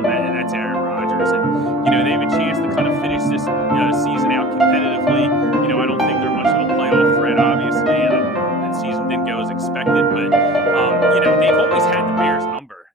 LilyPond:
\new Staff \with { instrumentName = "Grand piano" } { \time 3/4 \key d \minor \tempo 4 = 130 << { d''4. c''8 a'8 bes'8 | a'4 f''4 e''4 | d''4. c''8 a'8 r8 | \key bes \major a'4 f''4 d''4 |
c''4 g''4 f''8 c''8 | bes'4 f''4 ees''8 d''8 | c''2~ c''8 r8 | <f' bes'>4 <d'' f''>8 d''16 bes'16 c''16 ees''16 <bes' d''>8 |
<c'' ees''>8 <bes' d''>8 <a' c''>4 <f' a'>4 | } \\ { f16 c'16 f'16 a16 f16 c'16 f'16 a16 f16 c'16 f'16 a16 | d16 d'16 f'16 a16 d16 d'16 f'16 a16 e16 cis'16 e'16 g16 | d16 d'16 f'16 a16 d16 d'16 f'16 a16 d16 d'16 f'16 a16 | c'16 ees'16 f'16 c'16 c'16 ees'16 f'16 c'16 d16 d'16 f'16 bes16 |
ees16 c'16 g'16 g16 ees16 c'16 g'16 g16 ees16 c'16 f'16 a16 | d16 d'16 f'16 bes16 d16 d'16 f'16 bes16 ees16 c'16 g'16 g16 | f16 c'16 f'16 a16 f16 c'16 f'16 a16 f16 c'16 f'16 a16 | d8 g4. f4 |
ees4 f8 a4. | } >> }